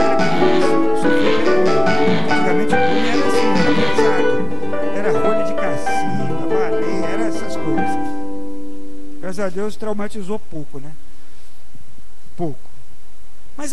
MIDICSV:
0, 0, Header, 1, 6, 480
1, 0, Start_track
1, 0, Key_signature, 1, "major"
1, 0, Tempo, 421053
1, 1173, Time_signature, 4, 2, 24, 8
1, 6936, Tempo, 424628
1, 15107, End_track
2, 0, Start_track
2, 0, Title_t, "Steel pan"
2, 0, Program_c, 0, 114
2, 0, Note_on_c, 0, 67, 83
2, 0, Note_on_c, 0, 76, 95
2, 203, Note_off_c, 0, 67, 0
2, 221, Note_on_c, 0, 69, 70
2, 231, Note_off_c, 0, 76, 0
2, 236, Note_on_c, 0, 78, 95
2, 441, Note_off_c, 0, 69, 0
2, 464, Note_on_c, 0, 66, 76
2, 472, Note_off_c, 0, 78, 0
2, 478, Note_on_c, 0, 74, 89
2, 682, Note_off_c, 0, 66, 0
2, 700, Note_on_c, 0, 64, 78
2, 712, Note_off_c, 0, 74, 0
2, 712, Note_on_c, 0, 73, 102
2, 1142, Note_off_c, 0, 64, 0
2, 1185, Note_on_c, 0, 62, 80
2, 1191, Note_on_c, 0, 71, 99
2, 1195, Note_off_c, 0, 73, 0
2, 1290, Note_off_c, 0, 62, 0
2, 1295, Note_off_c, 0, 71, 0
2, 1430, Note_on_c, 0, 64, 69
2, 1441, Note_on_c, 0, 72, 100
2, 1644, Note_off_c, 0, 64, 0
2, 1659, Note_on_c, 0, 66, 78
2, 1672, Note_off_c, 0, 72, 0
2, 1678, Note_on_c, 0, 74, 101
2, 1878, Note_off_c, 0, 66, 0
2, 1904, Note_on_c, 0, 67, 71
2, 1909, Note_on_c, 0, 76, 93
2, 1911, Note_off_c, 0, 74, 0
2, 2009, Note_off_c, 0, 67, 0
2, 2013, Note_off_c, 0, 76, 0
2, 2122, Note_on_c, 0, 69, 72
2, 2127, Note_on_c, 0, 78, 98
2, 2571, Note_off_c, 0, 69, 0
2, 2617, Note_off_c, 0, 78, 0
2, 2625, Note_on_c, 0, 69, 82
2, 2631, Note_on_c, 0, 78, 103
2, 3063, Note_off_c, 0, 69, 0
2, 3097, Note_on_c, 0, 71, 72
2, 3109, Note_on_c, 0, 79, 101
2, 3113, Note_off_c, 0, 78, 0
2, 4486, Note_off_c, 0, 71, 0
2, 4492, Note_off_c, 0, 79, 0
2, 4539, Note_on_c, 0, 69, 84
2, 4778, Note_on_c, 0, 71, 86
2, 4780, Note_off_c, 0, 69, 0
2, 5340, Note_off_c, 0, 71, 0
2, 5392, Note_on_c, 0, 74, 68
2, 5866, Note_on_c, 0, 76, 72
2, 5880, Note_off_c, 0, 74, 0
2, 5967, Note_off_c, 0, 76, 0
2, 5980, Note_on_c, 0, 76, 90
2, 6357, Note_off_c, 0, 76, 0
2, 6358, Note_on_c, 0, 74, 89
2, 6684, Note_on_c, 0, 79, 74
2, 6713, Note_off_c, 0, 74, 0
2, 8564, Note_off_c, 0, 79, 0
2, 8850, Note_on_c, 0, 79, 74
2, 12844, Note_off_c, 0, 79, 0
2, 15107, End_track
3, 0, Start_track
3, 0, Title_t, "Horn section"
3, 0, Program_c, 1, 61
3, 3584, Note_on_c, 1, 67, 93
3, 3799, Note_off_c, 1, 67, 0
3, 3814, Note_on_c, 1, 69, 99
3, 4051, Note_off_c, 1, 69, 0
3, 4069, Note_on_c, 1, 71, 108
3, 4402, Note_off_c, 1, 71, 0
3, 4423, Note_on_c, 1, 71, 105
3, 4472, Note_off_c, 1, 71, 0
3, 4541, Note_on_c, 1, 71, 93
3, 4982, Note_off_c, 1, 71, 0
3, 15107, End_track
4, 0, Start_track
4, 0, Title_t, "Nylon-string guitar"
4, 0, Program_c, 2, 24
4, 0, Note_on_c, 2, 61, 79
4, 0, Note_on_c, 2, 64, 76
4, 0, Note_on_c, 2, 66, 78
4, 193, Note_off_c, 2, 61, 0
4, 196, Note_off_c, 2, 64, 0
4, 196, Note_off_c, 2, 66, 0
4, 339, Note_on_c, 2, 61, 76
4, 344, Note_on_c, 2, 67, 87
4, 347, Note_on_c, 2, 64, 69
4, 408, Note_off_c, 2, 61, 0
4, 410, Note_off_c, 2, 64, 0
4, 410, Note_off_c, 2, 67, 0
4, 452, Note_on_c, 2, 61, 76
4, 458, Note_on_c, 2, 64, 73
4, 459, Note_on_c, 2, 69, 81
4, 604, Note_off_c, 2, 61, 0
4, 606, Note_off_c, 2, 69, 0
4, 607, Note_off_c, 2, 64, 0
4, 701, Note_on_c, 2, 61, 79
4, 702, Note_on_c, 2, 64, 78
4, 712, Note_on_c, 2, 69, 91
4, 847, Note_off_c, 2, 64, 0
4, 849, Note_off_c, 2, 61, 0
4, 854, Note_off_c, 2, 69, 0
4, 943, Note_on_c, 2, 61, 92
4, 950, Note_on_c, 2, 69, 96
4, 951, Note_on_c, 2, 64, 79
4, 1177, Note_off_c, 2, 61, 0
4, 1180, Note_off_c, 2, 64, 0
4, 1181, Note_off_c, 2, 69, 0
4, 1405, Note_on_c, 2, 62, 75
4, 1412, Note_on_c, 2, 69, 94
4, 1414, Note_on_c, 2, 66, 76
4, 1560, Note_off_c, 2, 62, 0
4, 1561, Note_off_c, 2, 66, 0
4, 1563, Note_off_c, 2, 69, 0
4, 1653, Note_on_c, 2, 62, 89
4, 1661, Note_on_c, 2, 66, 73
4, 1666, Note_on_c, 2, 71, 89
4, 1729, Note_off_c, 2, 62, 0
4, 1734, Note_off_c, 2, 66, 0
4, 1735, Note_off_c, 2, 71, 0
4, 1775, Note_on_c, 2, 62, 73
4, 1781, Note_on_c, 2, 72, 86
4, 1782, Note_on_c, 2, 66, 66
4, 1844, Note_off_c, 2, 62, 0
4, 1846, Note_off_c, 2, 66, 0
4, 1847, Note_off_c, 2, 72, 0
4, 1887, Note_on_c, 2, 62, 83
4, 1893, Note_on_c, 2, 66, 74
4, 1895, Note_on_c, 2, 69, 89
4, 2107, Note_off_c, 2, 62, 0
4, 2109, Note_off_c, 2, 66, 0
4, 2109, Note_off_c, 2, 69, 0
4, 2248, Note_on_c, 2, 62, 79
4, 2248, Note_on_c, 2, 66, 71
4, 2251, Note_on_c, 2, 69, 87
4, 2319, Note_off_c, 2, 66, 0
4, 2320, Note_off_c, 2, 62, 0
4, 2320, Note_off_c, 2, 69, 0
4, 2355, Note_on_c, 2, 62, 79
4, 2360, Note_on_c, 2, 66, 63
4, 2363, Note_on_c, 2, 69, 85
4, 2514, Note_off_c, 2, 62, 0
4, 2515, Note_off_c, 2, 66, 0
4, 2515, Note_off_c, 2, 69, 0
4, 2592, Note_on_c, 2, 62, 85
4, 2595, Note_on_c, 2, 66, 66
4, 2599, Note_on_c, 2, 69, 90
4, 2751, Note_off_c, 2, 66, 0
4, 2752, Note_off_c, 2, 62, 0
4, 2754, Note_off_c, 2, 69, 0
4, 2838, Note_on_c, 2, 62, 84
4, 2840, Note_on_c, 2, 66, 75
4, 2843, Note_on_c, 2, 72, 94
4, 3083, Note_off_c, 2, 62, 0
4, 3083, Note_off_c, 2, 66, 0
4, 3085, Note_off_c, 2, 72, 0
4, 3321, Note_on_c, 2, 62, 80
4, 3321, Note_on_c, 2, 67, 68
4, 3326, Note_on_c, 2, 71, 91
4, 3474, Note_off_c, 2, 67, 0
4, 3476, Note_off_c, 2, 62, 0
4, 3478, Note_off_c, 2, 71, 0
4, 3565, Note_on_c, 2, 62, 79
4, 3573, Note_on_c, 2, 67, 76
4, 3577, Note_on_c, 2, 71, 84
4, 3645, Note_off_c, 2, 62, 0
4, 3646, Note_off_c, 2, 67, 0
4, 3646, Note_off_c, 2, 71, 0
4, 3696, Note_on_c, 2, 62, 88
4, 3704, Note_on_c, 2, 67, 88
4, 3704, Note_on_c, 2, 71, 106
4, 3763, Note_off_c, 2, 62, 0
4, 3765, Note_off_c, 2, 67, 0
4, 3767, Note_off_c, 2, 71, 0
4, 3797, Note_on_c, 2, 62, 93
4, 3805, Note_on_c, 2, 71, 105
4, 3808, Note_on_c, 2, 67, 80
4, 4021, Note_off_c, 2, 62, 0
4, 4023, Note_off_c, 2, 67, 0
4, 4024, Note_off_c, 2, 71, 0
4, 4173, Note_on_c, 2, 62, 95
4, 4180, Note_on_c, 2, 67, 80
4, 4185, Note_on_c, 2, 71, 100
4, 4241, Note_off_c, 2, 62, 0
4, 4245, Note_off_c, 2, 67, 0
4, 4246, Note_off_c, 2, 71, 0
4, 4296, Note_on_c, 2, 62, 91
4, 4298, Note_on_c, 2, 67, 83
4, 4306, Note_on_c, 2, 74, 85
4, 4443, Note_off_c, 2, 67, 0
4, 4444, Note_off_c, 2, 74, 0
4, 4445, Note_off_c, 2, 62, 0
4, 4525, Note_on_c, 2, 62, 84
4, 4531, Note_on_c, 2, 67, 83
4, 4533, Note_on_c, 2, 69, 96
4, 4678, Note_off_c, 2, 62, 0
4, 4679, Note_off_c, 2, 69, 0
4, 4680, Note_off_c, 2, 67, 0
4, 4762, Note_on_c, 2, 62, 96
4, 4763, Note_on_c, 2, 67, 95
4, 4767, Note_on_c, 2, 71, 107
4, 5004, Note_off_c, 2, 67, 0
4, 5005, Note_off_c, 2, 62, 0
4, 5008, Note_off_c, 2, 71, 0
4, 5135, Note_on_c, 2, 62, 61
4, 5140, Note_on_c, 2, 67, 55
4, 5142, Note_on_c, 2, 71, 76
4, 5203, Note_off_c, 2, 62, 0
4, 5206, Note_off_c, 2, 67, 0
4, 5206, Note_off_c, 2, 71, 0
4, 5267, Note_on_c, 2, 62, 64
4, 5270, Note_on_c, 2, 67, 65
4, 5272, Note_on_c, 2, 71, 65
4, 5409, Note_off_c, 2, 62, 0
4, 5410, Note_off_c, 2, 67, 0
4, 5411, Note_off_c, 2, 71, 0
4, 5491, Note_on_c, 2, 62, 69
4, 5497, Note_on_c, 2, 71, 77
4, 5503, Note_on_c, 2, 67, 60
4, 5642, Note_off_c, 2, 62, 0
4, 5644, Note_off_c, 2, 71, 0
4, 5648, Note_off_c, 2, 67, 0
4, 5738, Note_on_c, 2, 62, 64
4, 5744, Note_on_c, 2, 67, 55
4, 5749, Note_on_c, 2, 69, 67
4, 5813, Note_off_c, 2, 62, 0
4, 5813, Note_off_c, 2, 67, 0
4, 5813, Note_off_c, 2, 69, 0
4, 5866, Note_on_c, 2, 62, 70
4, 5870, Note_on_c, 2, 67, 59
4, 5872, Note_on_c, 2, 71, 70
4, 6000, Note_off_c, 2, 67, 0
4, 6001, Note_off_c, 2, 62, 0
4, 6003, Note_off_c, 2, 71, 0
4, 6106, Note_on_c, 2, 62, 65
4, 6109, Note_on_c, 2, 67, 57
4, 6114, Note_on_c, 2, 71, 71
4, 6319, Note_off_c, 2, 62, 0
4, 6319, Note_off_c, 2, 67, 0
4, 6320, Note_off_c, 2, 71, 0
4, 6444, Note_on_c, 2, 62, 58
4, 6451, Note_on_c, 2, 67, 57
4, 6456, Note_on_c, 2, 71, 71
4, 6602, Note_off_c, 2, 62, 0
4, 6604, Note_off_c, 2, 67, 0
4, 6604, Note_off_c, 2, 71, 0
4, 6695, Note_on_c, 2, 62, 67
4, 6702, Note_on_c, 2, 67, 64
4, 6707, Note_on_c, 2, 71, 76
4, 6914, Note_off_c, 2, 62, 0
4, 6918, Note_off_c, 2, 67, 0
4, 6918, Note_off_c, 2, 71, 0
4, 7057, Note_on_c, 2, 64, 60
4, 7059, Note_on_c, 2, 67, 57
4, 7065, Note_on_c, 2, 72, 68
4, 7126, Note_off_c, 2, 67, 0
4, 7127, Note_off_c, 2, 64, 0
4, 7131, Note_off_c, 2, 72, 0
4, 7175, Note_on_c, 2, 64, 62
4, 7177, Note_on_c, 2, 67, 57
4, 7179, Note_on_c, 2, 71, 67
4, 7326, Note_off_c, 2, 64, 0
4, 7326, Note_off_c, 2, 67, 0
4, 7328, Note_off_c, 2, 71, 0
4, 7400, Note_on_c, 2, 64, 81
4, 7412, Note_on_c, 2, 67, 66
4, 7412, Note_on_c, 2, 69, 82
4, 7558, Note_off_c, 2, 64, 0
4, 7564, Note_off_c, 2, 67, 0
4, 7564, Note_off_c, 2, 69, 0
4, 7649, Note_on_c, 2, 64, 72
4, 7654, Note_on_c, 2, 67, 67
4, 7658, Note_on_c, 2, 72, 77
4, 7729, Note_off_c, 2, 64, 0
4, 7731, Note_off_c, 2, 67, 0
4, 7731, Note_off_c, 2, 72, 0
4, 7766, Note_on_c, 2, 64, 82
4, 7770, Note_on_c, 2, 67, 70
4, 7771, Note_on_c, 2, 72, 86
4, 7912, Note_off_c, 2, 64, 0
4, 7913, Note_off_c, 2, 67, 0
4, 7914, Note_off_c, 2, 72, 0
4, 7997, Note_on_c, 2, 64, 78
4, 7999, Note_on_c, 2, 67, 61
4, 8002, Note_on_c, 2, 72, 81
4, 8224, Note_off_c, 2, 64, 0
4, 8225, Note_off_c, 2, 67, 0
4, 8225, Note_off_c, 2, 72, 0
4, 8354, Note_on_c, 2, 64, 71
4, 8360, Note_on_c, 2, 67, 61
4, 8365, Note_on_c, 2, 72, 76
4, 8516, Note_off_c, 2, 64, 0
4, 8517, Note_off_c, 2, 67, 0
4, 8520, Note_off_c, 2, 72, 0
4, 8590, Note_on_c, 2, 64, 71
4, 8592, Note_on_c, 2, 67, 69
4, 8596, Note_on_c, 2, 72, 82
4, 8805, Note_off_c, 2, 64, 0
4, 8810, Note_on_c, 2, 62, 64
4, 8820, Note_off_c, 2, 67, 0
4, 8823, Note_off_c, 2, 72, 0
4, 8834, Note_on_c, 2, 67, 57
4, 8857, Note_on_c, 2, 71, 68
4, 12804, Note_off_c, 2, 62, 0
4, 12829, Note_off_c, 2, 67, 0
4, 12852, Note_off_c, 2, 71, 0
4, 15107, End_track
5, 0, Start_track
5, 0, Title_t, "Upright bass"
5, 0, Program_c, 3, 32
5, 215, Note_on_c, 3, 40, 104
5, 427, Note_off_c, 3, 40, 0
5, 444, Note_on_c, 3, 40, 101
5, 660, Note_off_c, 3, 40, 0
5, 1166, Note_on_c, 3, 38, 105
5, 2016, Note_off_c, 3, 38, 0
5, 2124, Note_on_c, 3, 33, 111
5, 2338, Note_off_c, 3, 33, 0
5, 2362, Note_on_c, 3, 33, 113
5, 2577, Note_off_c, 3, 33, 0
5, 3077, Note_on_c, 3, 31, 100
5, 3931, Note_off_c, 3, 31, 0
5, 4047, Note_on_c, 3, 38, 101
5, 4259, Note_off_c, 3, 38, 0
5, 4273, Note_on_c, 3, 38, 97
5, 4492, Note_off_c, 3, 38, 0
5, 5010, Note_on_c, 3, 31, 86
5, 5222, Note_off_c, 3, 31, 0
5, 5971, Note_on_c, 3, 38, 82
5, 6825, Note_off_c, 3, 38, 0
5, 6927, Note_on_c, 3, 36, 80
5, 7143, Note_off_c, 3, 36, 0
5, 7885, Note_on_c, 3, 43, 77
5, 8738, Note_off_c, 3, 43, 0
5, 8846, Note_on_c, 3, 31, 69
5, 12841, Note_off_c, 3, 31, 0
5, 15107, End_track
6, 0, Start_track
6, 0, Title_t, "Drums"
6, 218, Note_on_c, 9, 73, 86
6, 218, Note_on_c, 9, 74, 80
6, 332, Note_off_c, 9, 73, 0
6, 332, Note_off_c, 9, 74, 0
6, 698, Note_on_c, 9, 73, 81
6, 812, Note_off_c, 9, 73, 0
6, 1168, Note_on_c, 9, 74, 84
6, 1282, Note_off_c, 9, 74, 0
6, 1651, Note_on_c, 9, 73, 77
6, 1765, Note_off_c, 9, 73, 0
6, 1888, Note_on_c, 9, 73, 75
6, 2002, Note_off_c, 9, 73, 0
6, 2123, Note_on_c, 9, 73, 79
6, 2123, Note_on_c, 9, 74, 76
6, 2237, Note_off_c, 9, 73, 0
6, 2237, Note_off_c, 9, 74, 0
6, 2604, Note_on_c, 9, 73, 75
6, 2718, Note_off_c, 9, 73, 0
6, 3082, Note_on_c, 9, 74, 67
6, 3196, Note_off_c, 9, 74, 0
6, 3575, Note_on_c, 9, 73, 78
6, 3689, Note_off_c, 9, 73, 0
6, 3808, Note_on_c, 9, 73, 77
6, 3922, Note_off_c, 9, 73, 0
6, 4052, Note_on_c, 9, 73, 82
6, 4052, Note_on_c, 9, 74, 87
6, 4166, Note_off_c, 9, 73, 0
6, 4166, Note_off_c, 9, 74, 0
6, 4525, Note_on_c, 9, 73, 68
6, 4639, Note_off_c, 9, 73, 0
6, 15107, End_track
0, 0, End_of_file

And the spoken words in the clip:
eu era criança, eu sofri até bullying. Que antigamente o bullying era assim, era pesado. Era rolha de cacimba, baleia, era essas coisas assim. Graças a Deus traumatizou pouco, né? Pouco. Mas